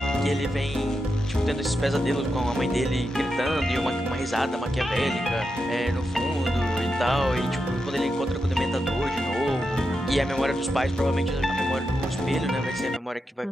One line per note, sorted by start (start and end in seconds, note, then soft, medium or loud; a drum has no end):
0.00 0.28 C#3 medium
0.00 0.28 F5 medium
0.14 0.26 G#1 loud
0.14 0.36 C#4 medium
0.14 0.36 F4 medium
0.14 0.36 G#4 medium
0.14 cowbell medium
0.14 high conga medium
0.14 low conga medium
0.14 low timbale medium
0.14 short guiro medium
0.30 short guiro medium
0.44 0.93 G#1 medium
0.44 cowbell loud
0.44 high conga soft
0.44 long guiro medium
0.74 0.95 C4 medium
0.74 0.96 D#4 medium
0.74 0.96 G#4 medium
0.74 cowbell medium
0.74 high conga medium
0.74 short guiro medium
0.90 short guiro medium
1.04 1.29 G#1 loud
1.04 cowbell medium
1.04 high conga soft
1.04 long guiro medium
1.34 1.47 D#2 loud
1.34 1.55 C4 medium
1.34 1.56 D#4 medium
1.34 1.56 G#4 loud
1.34 cowbell medium
1.34 high conga medium
1.34 short guiro medium
1.50 short guiro medium
1.64 2.13 A#1 loud
1.64 cowbell loud
1.64 high conga soft
1.64 high timbale medium
1.64 long guiro medium
1.79 low conga medium
1.79 high timbale medium
1.94 2.16 C#4 medium
1.94 2.16 F4 medium
1.94 2.16 A#4 medium
1.94 cowbell medium
1.94 high conga medium
1.94 high timbale loud
1.94 short guiro medium
2.10 low timbale medium
2.10 short guiro medium
2.25 2.37 A#1 loud
2.25 cowbell medium
2.25 high conga soft
2.25 low timbale medium
2.25 long guiro medium
2.40 2.53 C#2 medium
2.40 high conga medium
2.55 2.69 C2 medium
2.55 2.76 C#4 medium
2.55 2.76 F4 medium
2.55 2.77 A#4 medium
2.55 cowbell medium
2.55 low conga loud
2.55 low timbale medium
2.55 short guiro medium
2.70 2.84 A#1 medium
2.70 low conga medium
2.70 low timbale medium
2.70 short guiro medium
2.85 2.97 A#1 medium
2.85 cowbell loud
2.85 high conga soft
2.85 long guiro medium
3.15 3.36 C#4 medium
3.15 3.37 F4 medium
3.15 3.30 G#4 medium
3.15 3.37 A#4 medium
3.15 cowbell medium
3.15 high conga medium
3.15 short guiro medium
3.31 3.46 A#4 medium
3.31 short guiro medium
3.45 3.57 F2 loud
3.45 3.61 D#5 medium
3.45 cowbell medium
3.45 high conga soft
3.45 long guiro medium
3.60 3.73 F2 medium
3.60 3.75 F5 medium
3.75 4.00 F2 medium
3.75 3.97 C#4 medium
3.75 3.97 F4 medium
3.75 3.97 A#4 medium
3.75 4.64 F5 loud
3.75 cowbell medium
3.75 high conga medium
3.75 low timbale medium
3.75 short guiro medium
3.91 short guiro medium
4.06 4.18 F1 medium
4.06 cowbell loud
4.06 high conga soft
4.06 long guiro medium
4.36 4.57 C4 medium
4.36 4.57 F4 medium
4.36 4.57 A4 medium
4.36 cowbell medium
4.36 high conga medium
4.36 short guiro medium
4.51 short guiro medium
4.66 4.78 C2 loud
4.66 cowbell medium
4.66 high conga soft
4.66 long guiro medium
4.81 4.93 C2 medium
4.81 4.95 A4 medium
4.96 5.20 F2 medium
4.96 5.17 C4 medium
4.96 5.17 F4 medium
4.96 5.17 A4 medium
4.96 5.10 D#5 medium
4.96 cowbell medium
4.96 high conga medium
4.96 low conga medium
4.96 low timbale medium
4.96 short guiro medium
5.10 5.25 F5 medium
5.10 short guiro medium
5.26 5.38 A#1 medium
5.26 5.42 G#5 loud
5.26 cowbell medium
5.26 high conga soft
5.26 long guiro medium
5.42 6.00 A#5 medium
5.56 5.77 C#4 medium
5.56 5.78 F4 medium
5.56 5.78 A#4 medium
5.56 cowbell medium
5.56 high conga medium
5.56 short guiro medium
5.72 short guiro medium
5.86 5.98 F2 loud
5.86 cowbell medium
5.86 high conga soft
5.86 long guiro medium
6.02 6.14 F2 medium
6.16 6.41 F2 medium
6.16 6.38 C#4 medium
6.16 6.38 F4 medium
6.16 6.38 A#4 medium
6.16 6.31 A#5 loud
6.16 cowbell medium
6.16 high conga medium
6.16 short guiro medium
6.32 short guiro medium
6.46 6.59 F1 medium
6.46 6.61 F5 medium
6.46 cowbell loud
6.46 high conga medium
6.46 long guiro medium
6.57 high conga medium
6.62 6.76 A4 medium
6.67 high conga medium
6.77 6.98 C4 medium
6.77 6.98 F4 medium
6.77 6.98 A4 medium
6.77 6.91 F5 medium
6.77 cowbell medium
6.77 low conga medium
6.77 short guiro medium
6.88 high conga medium
6.92 7.07 A4 medium
6.92 short guiro medium
7.07 7.19 C2 loud
7.07 7.21 D#4 medium
7.07 cowbell medium
7.07 long guiro medium
7.17 low conga medium
7.22 7.34 C2 medium
7.22 7.36 A4 medium
7.27 low conga medium
7.37 7.61 C2 medium
7.37 7.58 C4 medium
7.37 7.51 D#4 loud
7.37 7.58 F4 medium
7.37 7.58 A4 medium
7.37 cowbell medium
7.37 low conga medium
7.37 low timbale medium
7.37 short guiro medium
7.47 low conga medium
7.51 8.10 F4 loud
7.51 short guiro medium
7.56 low conga medium
7.66 7.79 A#1 medium
7.66 cowbell loud
7.66 high conga soft
7.66 long guiro medium
7.97 8.18 C#4 medium
7.97 8.18 F4 medium
7.97 8.18 A#4 medium
7.97 cowbell medium
7.97 high conga medium
7.97 short guiro medium
8.12 short guiro medium
8.27 8.39 F2 loud
8.27 cowbell medium
8.27 high conga soft
8.27 long guiro medium
8.42 8.54 F2 medium
8.57 8.81 F2 loud
8.57 8.78 C#4 medium
8.57 8.78 F4 medium
8.57 8.79 A#4 medium
8.57 8.72 A#5 medium
8.57 cowbell medium
8.57 high conga medium
8.57 short guiro medium
8.72 short guiro medium
8.87 8.99 F1 medium
8.87 9.02 F5 medium
8.87 cowbell loud
8.87 high conga soft
8.87 long guiro medium
9.02 9.17 A4 medium
9.17 9.38 C4 medium
9.17 9.38 F4 medium
9.17 9.39 A4 medium
9.17 9.32 F5 loud
9.17 cowbell medium
9.17 high conga medium
9.17 short guiro medium
9.33 9.47 A4 medium
9.33 short guiro medium
9.47 9.59 C2 loud
9.47 9.62 D#4 medium
9.47 cowbell medium
9.47 high conga soft
9.47 long guiro medium
9.62 9.75 C2 loud
9.62 9.77 A4 loud
9.77 10.02 F2 loud
9.77 9.99 C4 medium
9.77 9.93 D#4 loud
9.77 9.99 F4 medium
9.77 9.99 A4 medium
9.77 cowbell medium
9.77 high conga medium
9.77 low conga medium
9.77 low timbale medium
9.77 short guiro medium
9.93 10.51 F4 loud
9.93 short guiro medium
10.08 10.20 A#1 loud
10.08 cowbell loud
10.08 high conga soft
10.08 long guiro medium
10.37 10.59 C#4 medium
10.37 10.59 F4 medium
10.37 10.59 A#4 medium
10.37 cowbell medium
10.37 high conga medium
10.37 short guiro medium
10.52 short guiro medium
10.67 10.80 F2 loud
10.67 cowbell medium
10.67 high conga soft
10.67 long guiro medium
10.83 10.95 F2 loud
10.98 11.22 F2 medium
10.98 11.19 C#4 medium
10.98 11.19 F4 medium
10.98 11.20 A#4 loud
10.98 cowbell medium
10.98 high conga medium
10.98 short guiro medium
11.13 short guiro medium
11.28 11.40 F1 medium
11.28 cowbell loud
11.28 high conga soft
11.28 long guiro medium
11.43 11.57 A5 loud
11.43 low conga medium
11.58 11.79 C4 medium
11.58 11.79 F4 medium
11.58 11.80 A4 medium
11.58 11.73 A5 loud
11.58 cowbell medium
11.58 high conga medium
11.58 short guiro medium
11.73 high conga medium
11.73 short guiro medium
11.88 12.00 C2 loud
11.88 cowbell loud
11.88 long guiro medium
12.03 12.15 C2 medium
12.03 low conga loud
12.03 high timbale loud
12.18 12.43 C2 loud
12.18 12.39 C4 medium
12.18 12.40 F4 medium
12.18 12.40 A4 medium
12.18 cowbell medium
12.18 low conga medium
12.18 low timbale medium
12.18 short guiro medium
12.34 low conga loud
12.34 low timbale medium
12.34 short guiro medium
12.48 12.61 A#1 medium
12.48 12.63 A#4 medium
12.48 cowbell loud
12.48 high conga soft
12.48 long guiro medium
12.64 12.92 A#4 medium
12.79 12.97 C#4 medium
12.79 12.97 F4 medium
12.79 12.97 A#4 medium
12.79 high conga medium
12.79 short guiro medium
12.94 short guiro medium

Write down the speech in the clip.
que ele vem, tipo, tendo esses pesadelos com a mãe dele gritando e uma, uma risada maquiavélica é, no fundo e tal. E, tipo, quando ele encontra com o Dementador de novo. E a memória dos pais, provavelmente a memória do espelho, né? Vai ser a memória que vai uhum.